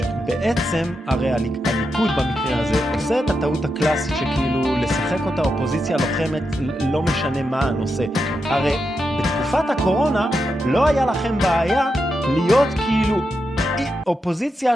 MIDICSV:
0, 0, Header, 1, 7, 480
1, 0, Start_track
1, 0, Key_signature, -1, "minor"
1, 0, Tempo, 542005
1, 983, Time_signature, 4, 2, 24, 8
1, 12430, End_track
2, 0, Start_track
2, 0, Title_t, "Upright piano"
2, 0, Program_c, 0, 0
2, 40, Note_on_c, 0, 77, 68
2, 264, Note_off_c, 0, 77, 0
2, 274, Note_on_c, 0, 74, 84
2, 502, Note_off_c, 0, 74, 0
2, 4834, Note_on_c, 0, 67, 80
2, 4947, Note_off_c, 0, 67, 0
2, 4956, Note_on_c, 0, 72, 81
2, 5058, Note_off_c, 0, 72, 0
2, 5075, Note_on_c, 0, 74, 74
2, 5166, Note_on_c, 0, 76, 54
2, 5188, Note_off_c, 0, 74, 0
2, 5193, Note_off_c, 0, 76, 0
2, 5209, Note_on_c, 0, 77, 78
2, 5898, Note_off_c, 0, 77, 0
2, 5921, Note_on_c, 0, 74, 69
2, 6021, Note_off_c, 0, 74, 0
2, 6029, Note_on_c, 0, 67, 73
2, 6259, Note_off_c, 0, 67, 0
2, 6272, Note_on_c, 0, 67, 82
2, 7199, Note_off_c, 0, 67, 0
2, 8676, Note_on_c, 0, 81, 99
2, 8903, Note_off_c, 0, 81, 0
2, 8921, Note_on_c, 0, 80, 68
2, 9031, Note_off_c, 0, 80, 0
2, 9039, Note_on_c, 0, 79, 79
2, 9140, Note_off_c, 0, 79, 0
2, 9152, Note_on_c, 0, 77, 80
2, 9266, Note_off_c, 0, 77, 0
2, 9280, Note_on_c, 0, 74, 72
2, 9381, Note_off_c, 0, 74, 0
2, 9395, Note_on_c, 0, 72, 78
2, 9508, Note_off_c, 0, 72, 0
2, 9519, Note_on_c, 0, 69, 79
2, 9620, Note_off_c, 0, 69, 0
2, 9637, Note_on_c, 0, 68, 71
2, 9749, Note_off_c, 0, 68, 0
2, 9763, Note_on_c, 0, 67, 75
2, 9862, Note_off_c, 0, 67, 0
2, 9868, Note_on_c, 0, 65, 78
2, 9876, Note_on_c, 0, 69, 97
2, 10208, Note_off_c, 0, 65, 0
2, 10227, Note_off_c, 0, 69, 0
2, 12038, Note_on_c, 0, 74, 86
2, 12152, Note_off_c, 0, 74, 0
2, 12165, Note_on_c, 0, 77, 76
2, 12265, Note_off_c, 0, 77, 0
2, 12274, Note_on_c, 0, 79, 85
2, 12430, Note_off_c, 0, 79, 0
2, 12430, End_track
3, 0, Start_track
3, 0, Title_t, "Clean electric guitar"
3, 0, Program_c, 1, 27
3, 1723, Note_on_c, 1, 65, 90
3, 1847, Note_off_c, 1, 65, 0
3, 1847, Note_on_c, 1, 67, 80
3, 2072, Note_off_c, 1, 67, 0
3, 2093, Note_on_c, 1, 69, 72
3, 2191, Note_off_c, 1, 69, 0
3, 2207, Note_on_c, 1, 62, 90
3, 3127, Note_off_c, 1, 62, 0
3, 3642, Note_on_c, 1, 65, 89
3, 3756, Note_off_c, 1, 65, 0
3, 3772, Note_on_c, 1, 62, 79
3, 3871, Note_off_c, 1, 62, 0
3, 3876, Note_on_c, 1, 65, 78
3, 4102, Note_off_c, 1, 65, 0
3, 4118, Note_on_c, 1, 62, 81
3, 5042, Note_off_c, 1, 62, 0
3, 7485, Note_on_c, 1, 65, 99
3, 7612, Note_off_c, 1, 65, 0
3, 7612, Note_on_c, 1, 62, 99
3, 7728, Note_off_c, 1, 62, 0
3, 7728, Note_on_c, 1, 65, 79
3, 7949, Note_off_c, 1, 65, 0
3, 7965, Note_on_c, 1, 62, 85
3, 8886, Note_off_c, 1, 62, 0
3, 10358, Note_on_c, 1, 79, 83
3, 10585, Note_off_c, 1, 79, 0
3, 10603, Note_on_c, 1, 77, 87
3, 10718, Note_off_c, 1, 77, 0
3, 10726, Note_on_c, 1, 74, 71
3, 10829, Note_off_c, 1, 74, 0
3, 10835, Note_on_c, 1, 72, 79
3, 10969, Note_off_c, 1, 72, 0
3, 10969, Note_on_c, 1, 69, 74
3, 11080, Note_off_c, 1, 69, 0
3, 11080, Note_on_c, 1, 67, 77
3, 11306, Note_off_c, 1, 67, 0
3, 11321, Note_on_c, 1, 69, 93
3, 12430, Note_off_c, 1, 69, 0
3, 12430, End_track
4, 0, Start_track
4, 0, Title_t, "Tine electric piano"
4, 0, Program_c, 2, 4
4, 0, Note_on_c, 2, 57, 74
4, 0, Note_on_c, 2, 58, 75
4, 0, Note_on_c, 2, 62, 73
4, 0, Note_on_c, 2, 65, 78
4, 944, Note_off_c, 2, 57, 0
4, 946, Note_off_c, 2, 58, 0
4, 949, Note_off_c, 2, 62, 0
4, 952, Note_off_c, 2, 65, 0
4, 975, Note_on_c, 2, 57, 74
4, 983, Note_on_c, 2, 60, 69
4, 988, Note_on_c, 2, 64, 67
4, 995, Note_on_c, 2, 65, 82
4, 2864, Note_off_c, 2, 57, 0
4, 2868, Note_off_c, 2, 60, 0
4, 2870, Note_off_c, 2, 64, 0
4, 2874, Note_off_c, 2, 65, 0
4, 2892, Note_on_c, 2, 57, 76
4, 2898, Note_on_c, 2, 60, 65
4, 2904, Note_on_c, 2, 64, 69
4, 2912, Note_on_c, 2, 65, 90
4, 4309, Note_off_c, 2, 57, 0
4, 4312, Note_off_c, 2, 60, 0
4, 4315, Note_off_c, 2, 64, 0
4, 4319, Note_off_c, 2, 65, 0
4, 4339, Note_on_c, 2, 57, 46
4, 4343, Note_on_c, 2, 60, 42
4, 4345, Note_on_c, 2, 64, 45
4, 4349, Note_on_c, 2, 65, 49
4, 4803, Note_off_c, 2, 57, 0
4, 4814, Note_on_c, 2, 57, 74
4, 4820, Note_on_c, 2, 58, 70
4, 4822, Note_off_c, 2, 65, 0
4, 4823, Note_off_c, 2, 60, 0
4, 4824, Note_off_c, 2, 64, 0
4, 4828, Note_on_c, 2, 62, 70
4, 4832, Note_on_c, 2, 65, 82
4, 6703, Note_off_c, 2, 57, 0
4, 6706, Note_off_c, 2, 58, 0
4, 6710, Note_off_c, 2, 62, 0
4, 6712, Note_off_c, 2, 65, 0
4, 6732, Note_on_c, 2, 57, 78
4, 6739, Note_on_c, 2, 58, 68
4, 6744, Note_on_c, 2, 62, 75
4, 6750, Note_on_c, 2, 67, 85
4, 8622, Note_off_c, 2, 57, 0
4, 8626, Note_off_c, 2, 58, 0
4, 8628, Note_off_c, 2, 62, 0
4, 8631, Note_off_c, 2, 67, 0
4, 8651, Note_on_c, 2, 57, 79
4, 8657, Note_on_c, 2, 60, 72
4, 8664, Note_on_c, 2, 64, 79
4, 8670, Note_on_c, 2, 65, 90
4, 10543, Note_off_c, 2, 57, 0
4, 10546, Note_off_c, 2, 60, 0
4, 10550, Note_off_c, 2, 64, 0
4, 10552, Note_off_c, 2, 65, 0
4, 10575, Note_on_c, 2, 57, 67
4, 10581, Note_on_c, 2, 60, 55
4, 10587, Note_on_c, 2, 64, 53
4, 10593, Note_on_c, 2, 65, 75
4, 12430, Note_off_c, 2, 57, 0
4, 12430, Note_off_c, 2, 60, 0
4, 12430, Note_off_c, 2, 64, 0
4, 12430, Note_off_c, 2, 65, 0
4, 12430, End_track
5, 0, Start_track
5, 0, Title_t, "Clean electric guitar"
5, 0, Program_c, 3, 27
5, 500, Note_on_c, 3, 58, 82
5, 511, Note_on_c, 3, 62, 82
5, 521, Note_on_c, 3, 65, 89
5, 652, Note_off_c, 3, 58, 0
5, 657, Note_off_c, 3, 62, 0
5, 662, Note_off_c, 3, 65, 0
5, 1458, Note_on_c, 3, 57, 72
5, 1467, Note_on_c, 3, 60, 84
5, 1477, Note_on_c, 3, 65, 91
5, 1610, Note_off_c, 3, 57, 0
5, 1615, Note_off_c, 3, 60, 0
5, 1620, Note_off_c, 3, 65, 0
5, 2419, Note_on_c, 3, 57, 72
5, 2431, Note_on_c, 3, 60, 79
5, 2439, Note_on_c, 3, 65, 82
5, 2571, Note_off_c, 3, 57, 0
5, 2577, Note_off_c, 3, 60, 0
5, 2581, Note_off_c, 3, 65, 0
5, 3381, Note_on_c, 3, 57, 88
5, 3391, Note_on_c, 3, 60, 79
5, 3401, Note_on_c, 3, 65, 92
5, 3532, Note_off_c, 3, 57, 0
5, 3537, Note_off_c, 3, 60, 0
5, 3542, Note_off_c, 3, 65, 0
5, 4335, Note_on_c, 3, 57, 73
5, 4346, Note_on_c, 3, 60, 67
5, 4354, Note_on_c, 3, 65, 82
5, 4489, Note_off_c, 3, 57, 0
5, 4495, Note_off_c, 3, 60, 0
5, 4499, Note_off_c, 3, 65, 0
5, 5300, Note_on_c, 3, 53, 72
5, 5306, Note_on_c, 3, 58, 78
5, 5314, Note_on_c, 3, 62, 87
5, 5318, Note_on_c, 3, 65, 75
5, 5451, Note_off_c, 3, 53, 0
5, 5455, Note_off_c, 3, 58, 0
5, 5458, Note_off_c, 3, 62, 0
5, 5461, Note_off_c, 3, 65, 0
5, 6261, Note_on_c, 3, 53, 81
5, 6266, Note_on_c, 3, 58, 80
5, 6275, Note_on_c, 3, 62, 84
5, 6279, Note_on_c, 3, 65, 97
5, 6412, Note_off_c, 3, 53, 0
5, 6415, Note_off_c, 3, 58, 0
5, 6419, Note_off_c, 3, 62, 0
5, 6421, Note_off_c, 3, 65, 0
5, 7218, Note_on_c, 3, 53, 75
5, 7225, Note_on_c, 3, 58, 82
5, 7231, Note_on_c, 3, 62, 84
5, 7236, Note_on_c, 3, 65, 84
5, 7370, Note_off_c, 3, 53, 0
5, 7374, Note_off_c, 3, 58, 0
5, 7377, Note_off_c, 3, 62, 0
5, 7379, Note_off_c, 3, 65, 0
5, 8180, Note_on_c, 3, 53, 79
5, 8186, Note_on_c, 3, 58, 76
5, 8193, Note_on_c, 3, 62, 85
5, 8198, Note_on_c, 3, 65, 79
5, 8331, Note_off_c, 3, 53, 0
5, 8334, Note_off_c, 3, 58, 0
5, 8338, Note_off_c, 3, 62, 0
5, 8340, Note_off_c, 3, 65, 0
5, 9137, Note_on_c, 3, 53, 77
5, 9142, Note_on_c, 3, 57, 81
5, 9147, Note_on_c, 3, 60, 82
5, 9154, Note_on_c, 3, 65, 85
5, 9290, Note_off_c, 3, 53, 0
5, 9293, Note_off_c, 3, 57, 0
5, 9295, Note_off_c, 3, 60, 0
5, 9299, Note_off_c, 3, 65, 0
5, 10093, Note_on_c, 3, 53, 85
5, 10101, Note_on_c, 3, 57, 78
5, 10108, Note_on_c, 3, 60, 85
5, 10114, Note_on_c, 3, 65, 104
5, 10249, Note_off_c, 3, 53, 0
5, 10253, Note_off_c, 3, 57, 0
5, 10256, Note_off_c, 3, 60, 0
5, 10259, Note_off_c, 3, 65, 0
5, 11058, Note_on_c, 3, 53, 68
5, 11066, Note_on_c, 3, 57, 69
5, 11071, Note_on_c, 3, 60, 72
5, 11079, Note_on_c, 3, 65, 77
5, 11212, Note_off_c, 3, 53, 0
5, 11216, Note_off_c, 3, 57, 0
5, 11218, Note_off_c, 3, 60, 0
5, 11222, Note_off_c, 3, 65, 0
5, 12019, Note_on_c, 3, 53, 81
5, 12024, Note_on_c, 3, 57, 86
5, 12031, Note_on_c, 3, 60, 84
5, 12037, Note_on_c, 3, 65, 81
5, 12173, Note_off_c, 3, 53, 0
5, 12176, Note_off_c, 3, 57, 0
5, 12179, Note_off_c, 3, 60, 0
5, 12182, Note_off_c, 3, 65, 0
5, 12430, End_track
6, 0, Start_track
6, 0, Title_t, "Fingered electric bass"
6, 0, Program_c, 4, 33
6, 0, Note_on_c, 4, 31, 80
6, 175, Note_off_c, 4, 31, 0
6, 264, Note_on_c, 4, 29, 96
6, 628, Note_off_c, 4, 29, 0
6, 628, Note_on_c, 4, 31, 85
6, 810, Note_off_c, 4, 31, 0
6, 985, Note_on_c, 4, 38, 87
6, 1347, Note_off_c, 4, 38, 0
6, 1461, Note_on_c, 4, 38, 93
6, 1740, Note_off_c, 4, 38, 0
6, 1833, Note_on_c, 4, 38, 84
6, 2099, Note_off_c, 4, 38, 0
6, 2182, Note_on_c, 4, 36, 90
6, 2548, Note_off_c, 4, 36, 0
6, 2548, Note_on_c, 4, 38, 88
6, 2730, Note_off_c, 4, 38, 0
6, 2903, Note_on_c, 4, 38, 92
6, 3266, Note_off_c, 4, 38, 0
6, 3379, Note_on_c, 4, 38, 86
6, 3658, Note_off_c, 4, 38, 0
6, 3747, Note_on_c, 4, 38, 84
6, 4015, Note_off_c, 4, 38, 0
6, 4100, Note_on_c, 4, 36, 77
6, 4317, Note_off_c, 4, 36, 0
6, 4341, Note_on_c, 4, 33, 80
6, 4558, Note_off_c, 4, 33, 0
6, 4580, Note_on_c, 4, 31, 75
6, 4797, Note_off_c, 4, 31, 0
6, 4821, Note_on_c, 4, 31, 96
6, 5185, Note_off_c, 4, 31, 0
6, 5303, Note_on_c, 4, 31, 93
6, 5581, Note_off_c, 4, 31, 0
6, 5667, Note_on_c, 4, 31, 88
6, 5935, Note_off_c, 4, 31, 0
6, 6022, Note_on_c, 4, 29, 94
6, 6390, Note_off_c, 4, 29, 0
6, 6390, Note_on_c, 4, 31, 77
6, 6571, Note_off_c, 4, 31, 0
6, 6743, Note_on_c, 4, 31, 99
6, 7106, Note_off_c, 4, 31, 0
6, 7223, Note_on_c, 4, 31, 90
6, 7501, Note_off_c, 4, 31, 0
6, 7590, Note_on_c, 4, 31, 88
6, 7857, Note_off_c, 4, 31, 0
6, 7946, Note_on_c, 4, 29, 84
6, 8311, Note_off_c, 4, 29, 0
6, 8311, Note_on_c, 4, 36, 89
6, 8492, Note_off_c, 4, 36, 0
6, 8663, Note_on_c, 4, 38, 94
6, 9026, Note_off_c, 4, 38, 0
6, 9142, Note_on_c, 4, 38, 97
6, 9420, Note_off_c, 4, 38, 0
6, 9506, Note_on_c, 4, 38, 95
6, 9775, Note_off_c, 4, 38, 0
6, 9860, Note_on_c, 4, 36, 96
6, 10230, Note_off_c, 4, 36, 0
6, 10230, Note_on_c, 4, 38, 78
6, 10412, Note_off_c, 4, 38, 0
6, 10582, Note_on_c, 4, 38, 96
6, 10946, Note_off_c, 4, 38, 0
6, 11064, Note_on_c, 4, 38, 88
6, 11343, Note_off_c, 4, 38, 0
6, 11429, Note_on_c, 4, 38, 88
6, 11698, Note_off_c, 4, 38, 0
6, 11784, Note_on_c, 4, 36, 91
6, 12019, Note_off_c, 4, 36, 0
6, 12024, Note_on_c, 4, 31, 81
6, 12242, Note_off_c, 4, 31, 0
6, 12264, Note_on_c, 4, 33, 80
6, 12430, Note_off_c, 4, 33, 0
6, 12430, End_track
7, 0, Start_track
7, 0, Title_t, "Drums"
7, 22, Note_on_c, 9, 42, 68
7, 23, Note_on_c, 9, 36, 81
7, 111, Note_off_c, 9, 42, 0
7, 112, Note_off_c, 9, 36, 0
7, 261, Note_on_c, 9, 42, 54
7, 350, Note_off_c, 9, 42, 0
7, 501, Note_on_c, 9, 42, 66
7, 501, Note_on_c, 9, 54, 100
7, 504, Note_on_c, 9, 36, 80
7, 510, Note_on_c, 9, 38, 106
7, 590, Note_off_c, 9, 42, 0
7, 590, Note_off_c, 9, 54, 0
7, 592, Note_off_c, 9, 36, 0
7, 599, Note_off_c, 9, 38, 0
7, 742, Note_on_c, 9, 42, 54
7, 831, Note_off_c, 9, 42, 0
7, 982, Note_on_c, 9, 42, 77
7, 984, Note_on_c, 9, 36, 104
7, 1071, Note_off_c, 9, 42, 0
7, 1072, Note_off_c, 9, 36, 0
7, 1221, Note_on_c, 9, 42, 59
7, 1310, Note_off_c, 9, 42, 0
7, 1463, Note_on_c, 9, 42, 71
7, 1463, Note_on_c, 9, 54, 103
7, 1472, Note_on_c, 9, 38, 98
7, 1551, Note_off_c, 9, 42, 0
7, 1551, Note_off_c, 9, 54, 0
7, 1560, Note_off_c, 9, 38, 0
7, 1701, Note_on_c, 9, 42, 58
7, 1790, Note_off_c, 9, 42, 0
7, 1942, Note_on_c, 9, 42, 79
7, 1943, Note_on_c, 9, 36, 87
7, 2030, Note_off_c, 9, 42, 0
7, 2032, Note_off_c, 9, 36, 0
7, 2181, Note_on_c, 9, 42, 63
7, 2269, Note_off_c, 9, 42, 0
7, 2421, Note_on_c, 9, 42, 77
7, 2421, Note_on_c, 9, 54, 98
7, 2422, Note_on_c, 9, 36, 80
7, 2430, Note_on_c, 9, 38, 98
7, 2510, Note_off_c, 9, 42, 0
7, 2510, Note_off_c, 9, 54, 0
7, 2511, Note_off_c, 9, 36, 0
7, 2519, Note_off_c, 9, 38, 0
7, 2661, Note_on_c, 9, 42, 59
7, 2750, Note_off_c, 9, 42, 0
7, 2901, Note_on_c, 9, 42, 80
7, 2902, Note_on_c, 9, 36, 97
7, 2989, Note_off_c, 9, 42, 0
7, 2990, Note_off_c, 9, 36, 0
7, 3139, Note_on_c, 9, 42, 55
7, 3228, Note_off_c, 9, 42, 0
7, 3380, Note_on_c, 9, 42, 84
7, 3380, Note_on_c, 9, 54, 96
7, 3389, Note_on_c, 9, 38, 106
7, 3468, Note_off_c, 9, 42, 0
7, 3468, Note_off_c, 9, 54, 0
7, 3477, Note_off_c, 9, 38, 0
7, 3623, Note_on_c, 9, 36, 76
7, 3623, Note_on_c, 9, 42, 61
7, 3711, Note_off_c, 9, 36, 0
7, 3712, Note_off_c, 9, 42, 0
7, 3860, Note_on_c, 9, 42, 66
7, 3862, Note_on_c, 9, 36, 85
7, 3949, Note_off_c, 9, 42, 0
7, 3950, Note_off_c, 9, 36, 0
7, 4101, Note_on_c, 9, 42, 59
7, 4190, Note_off_c, 9, 42, 0
7, 4340, Note_on_c, 9, 42, 63
7, 4340, Note_on_c, 9, 54, 93
7, 4341, Note_on_c, 9, 36, 72
7, 4349, Note_on_c, 9, 38, 96
7, 4429, Note_off_c, 9, 42, 0
7, 4429, Note_off_c, 9, 54, 0
7, 4430, Note_off_c, 9, 36, 0
7, 4438, Note_off_c, 9, 38, 0
7, 4581, Note_on_c, 9, 42, 52
7, 4670, Note_off_c, 9, 42, 0
7, 4817, Note_on_c, 9, 42, 68
7, 4821, Note_on_c, 9, 36, 96
7, 4906, Note_off_c, 9, 42, 0
7, 4910, Note_off_c, 9, 36, 0
7, 5059, Note_on_c, 9, 42, 52
7, 5148, Note_off_c, 9, 42, 0
7, 5298, Note_on_c, 9, 42, 76
7, 5298, Note_on_c, 9, 54, 91
7, 5307, Note_on_c, 9, 38, 98
7, 5387, Note_off_c, 9, 42, 0
7, 5387, Note_off_c, 9, 54, 0
7, 5395, Note_off_c, 9, 38, 0
7, 5540, Note_on_c, 9, 42, 61
7, 5628, Note_off_c, 9, 42, 0
7, 5779, Note_on_c, 9, 42, 72
7, 5781, Note_on_c, 9, 36, 75
7, 5868, Note_off_c, 9, 42, 0
7, 5870, Note_off_c, 9, 36, 0
7, 6022, Note_on_c, 9, 42, 66
7, 6110, Note_off_c, 9, 42, 0
7, 6261, Note_on_c, 9, 42, 73
7, 6261, Note_on_c, 9, 54, 99
7, 6263, Note_on_c, 9, 36, 75
7, 6270, Note_on_c, 9, 38, 93
7, 6350, Note_off_c, 9, 42, 0
7, 6350, Note_off_c, 9, 54, 0
7, 6352, Note_off_c, 9, 36, 0
7, 6358, Note_off_c, 9, 38, 0
7, 6502, Note_on_c, 9, 42, 54
7, 6590, Note_off_c, 9, 42, 0
7, 6741, Note_on_c, 9, 42, 77
7, 6744, Note_on_c, 9, 36, 94
7, 6830, Note_off_c, 9, 42, 0
7, 6832, Note_off_c, 9, 36, 0
7, 6981, Note_on_c, 9, 42, 60
7, 7069, Note_off_c, 9, 42, 0
7, 7219, Note_on_c, 9, 42, 75
7, 7219, Note_on_c, 9, 54, 102
7, 7228, Note_on_c, 9, 38, 104
7, 7307, Note_off_c, 9, 42, 0
7, 7307, Note_off_c, 9, 54, 0
7, 7316, Note_off_c, 9, 38, 0
7, 7461, Note_on_c, 9, 42, 65
7, 7550, Note_off_c, 9, 42, 0
7, 7704, Note_on_c, 9, 36, 79
7, 7704, Note_on_c, 9, 42, 77
7, 7792, Note_off_c, 9, 42, 0
7, 7793, Note_off_c, 9, 36, 0
7, 7943, Note_on_c, 9, 42, 54
7, 8032, Note_off_c, 9, 42, 0
7, 8184, Note_on_c, 9, 36, 72
7, 8184, Note_on_c, 9, 42, 75
7, 8184, Note_on_c, 9, 54, 93
7, 8193, Note_on_c, 9, 38, 91
7, 8272, Note_off_c, 9, 42, 0
7, 8272, Note_off_c, 9, 54, 0
7, 8273, Note_off_c, 9, 36, 0
7, 8281, Note_off_c, 9, 38, 0
7, 8424, Note_on_c, 9, 42, 53
7, 8513, Note_off_c, 9, 42, 0
7, 8665, Note_on_c, 9, 36, 97
7, 8665, Note_on_c, 9, 42, 72
7, 8753, Note_off_c, 9, 36, 0
7, 8753, Note_off_c, 9, 42, 0
7, 8904, Note_on_c, 9, 42, 55
7, 8993, Note_off_c, 9, 42, 0
7, 9143, Note_on_c, 9, 42, 68
7, 9143, Note_on_c, 9, 54, 103
7, 9152, Note_on_c, 9, 38, 113
7, 9231, Note_off_c, 9, 42, 0
7, 9231, Note_off_c, 9, 54, 0
7, 9240, Note_off_c, 9, 38, 0
7, 9385, Note_on_c, 9, 42, 59
7, 9473, Note_off_c, 9, 42, 0
7, 9623, Note_on_c, 9, 36, 78
7, 9624, Note_on_c, 9, 42, 72
7, 9712, Note_off_c, 9, 36, 0
7, 9713, Note_off_c, 9, 42, 0
7, 9865, Note_on_c, 9, 42, 64
7, 9953, Note_off_c, 9, 42, 0
7, 10104, Note_on_c, 9, 36, 76
7, 10106, Note_on_c, 9, 42, 73
7, 10106, Note_on_c, 9, 54, 96
7, 10115, Note_on_c, 9, 38, 98
7, 10193, Note_off_c, 9, 36, 0
7, 10194, Note_off_c, 9, 42, 0
7, 10194, Note_off_c, 9, 54, 0
7, 10203, Note_off_c, 9, 38, 0
7, 10344, Note_on_c, 9, 42, 55
7, 10433, Note_off_c, 9, 42, 0
7, 10581, Note_on_c, 9, 42, 80
7, 10583, Note_on_c, 9, 36, 100
7, 10670, Note_off_c, 9, 42, 0
7, 10671, Note_off_c, 9, 36, 0
7, 10820, Note_on_c, 9, 42, 56
7, 10908, Note_off_c, 9, 42, 0
7, 11062, Note_on_c, 9, 42, 82
7, 11062, Note_on_c, 9, 54, 101
7, 11071, Note_on_c, 9, 38, 96
7, 11151, Note_off_c, 9, 42, 0
7, 11151, Note_off_c, 9, 54, 0
7, 11159, Note_off_c, 9, 38, 0
7, 11304, Note_on_c, 9, 36, 79
7, 11304, Note_on_c, 9, 42, 63
7, 11392, Note_off_c, 9, 42, 0
7, 11393, Note_off_c, 9, 36, 0
7, 11544, Note_on_c, 9, 42, 83
7, 11545, Note_on_c, 9, 36, 72
7, 11633, Note_off_c, 9, 42, 0
7, 11634, Note_off_c, 9, 36, 0
7, 11785, Note_on_c, 9, 42, 59
7, 11873, Note_off_c, 9, 42, 0
7, 12025, Note_on_c, 9, 36, 81
7, 12025, Note_on_c, 9, 42, 74
7, 12025, Note_on_c, 9, 54, 95
7, 12034, Note_on_c, 9, 38, 86
7, 12114, Note_off_c, 9, 36, 0
7, 12114, Note_off_c, 9, 42, 0
7, 12114, Note_off_c, 9, 54, 0
7, 12123, Note_off_c, 9, 38, 0
7, 12268, Note_on_c, 9, 42, 54
7, 12356, Note_off_c, 9, 42, 0
7, 12430, End_track
0, 0, End_of_file